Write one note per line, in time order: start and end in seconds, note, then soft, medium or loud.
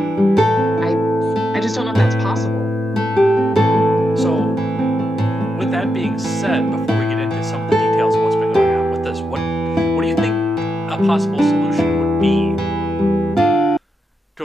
0.00 1.35 E3 medium
0.00 0.16 G3 soft
0.00 0.32 D4 medium
0.00 0.38 E4 soft
0.17 0.37 G3 soft
0.37 1.95 A2 medium
0.37 1.96 A4 loud
0.57 1.76 C4 medium
0.77 1.55 E4 soft
1.36 2.96 A3 medium
1.55 2.36 E4 medium
1.76 3.36 C4 soft
1.95 3.55 A2 medium
1.95 3.56 B4 loud
2.37 3.16 E4 soft
2.96 3.56 A3 medium
3.16 3.56 G4 medium
3.37 3.57 C4 soft
3.56 5.17 A2 medium
3.56 4.56 E3 medium
3.56 3.76 A3 medium
3.56 3.96 C4 medium
3.56 6.88 A4 medium
3.77 4.37 A3 soft
3.98 4.17 C4 soft
4.18 4.77 C4 soft
4.38 4.98 A3 soft
4.57 6.23 E3 medium
4.79 5.60 C4 soft
4.99 5.39 A3 soft
5.18 6.87 A2 medium
5.41 6.02 A3 soft
5.61 5.81 C4 soft
5.83 6.46 C4 soft
6.04 6.66 A3 medium
6.24 6.83 E3 medium
6.47 6.83 C4 soft
6.68 6.83 A3 soft
6.88 8.54 A2 medium
6.88 7.71 E4 loud
7.31 8.13 E3 medium
7.72 8.54 A4 loud
8.14 9.35 E3 medium
8.54 10.17 E2 medium
8.54 9.77 G4 loud
9.36 10.12 E3 medium
9.77 10.16 E4 medium
10.17 11.78 A2 medium
10.17 11.77 E4 medium
10.57 11.37 E3 medium
10.98 12.18 G3 medium
11.38 12.57 E3 medium
11.38 12.58 D4 medium
11.78 13.37 E2 medium
11.78 13.37 E4 medium
12.20 12.97 G3 soft
12.58 13.32 E3 medium
12.99 13.38 G3 soft
13.37 13.77 D3 medium
13.37 13.77 D4 medium
13.37 13.77 F4 loud